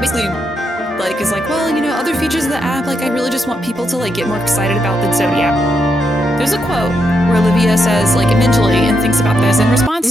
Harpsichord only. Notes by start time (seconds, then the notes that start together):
Already playing: D#2
0.11 A3 C4 F4
0.56 A3 C4 F4
1.01 A3 C4 F4
1.23 D2
1.46 A#3 D4 F4
1.91 A#3 D4 F4
2.14 D#2
2.37 A#3 C4 D#4
2.60 F2
2.83 A#3 D4
3.29 A#3 D4
3.52 F2
3.75 A3 C4 F4
3.98 A#2
4.21 A#3 D4 F4
4.66 A#3 D4 F4
5.11 A#3 D4 F4
5.33 D2
5.56 A#3 D4 F4
6.00 A#3 D4 F4
6.44 A#3 D4 F4
6.67 F2
6.90 A3 C4 F4
7.34 A3 C4 F4
7.79 A3 C4 F4
8.01 A2
8.23 A3 C4 F4
8.68 A3 C4 F4
9.13 A3 C4 F4
9.35 A2
9.58 A2 A3 C4 F#4
9.80 A2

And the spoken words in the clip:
basically like is like well you know other features of the app like i really just want people to like get more excited about the zodiac there's a quote where olivia says like mentally and thinks about this in response